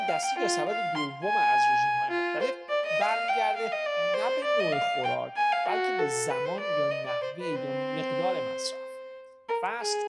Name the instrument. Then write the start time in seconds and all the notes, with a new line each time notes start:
violin
0.08 F5
0.25 G5
0.38 F4
0.69 F5
0.96 C6
1.24 G#5
2.10 F4
2.41 C5
2.69 D5
2.86 D#5
3.01 F5
3.28 G5
3.56 F5
3.72 D#5
3.86 D5
4.14 C5
4.44 D5
4.60 D#5
4.73 F5
5.04 G5
5.37 G#5
5.52 F5
5.68 F#4
5.99 A4
6.30 B4
6.45 C5
6.60 D5
6.91 D#5
7.07 D5
7.22 C5
7.41 B4
7.55 C4 C5
9.49 A#4
9.79 G#4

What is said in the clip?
دسته یا سبد دوم از رژیم های مختلف برمیگرده نه به نوع خوراک بلکه به زمان یا نحوه یا مقدار مصرف. فست